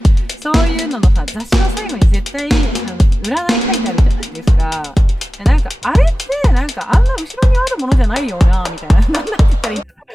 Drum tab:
HH |xxxxxxxxxxxxxxxx|xxxxxxxxxxxxxxxx|xxxxxxxxxxxxxxxx|xxxxxxxxxxxxxxxx|
SD |----o-------o---|----o-o-----o---|----------------|----------------|
T2 |----------------|----------------|o---o---o---o---|o---o---o---o---|
BD |o---o---o---o---|o---o---o-------|o---o---o---o---|o---o---o---o---|

HH |xxxxxxxxxxxxxxxx|
SD |----------------|
T2 |o-o-o-o-o-o-o-o-|
BD |o---o---o---o---|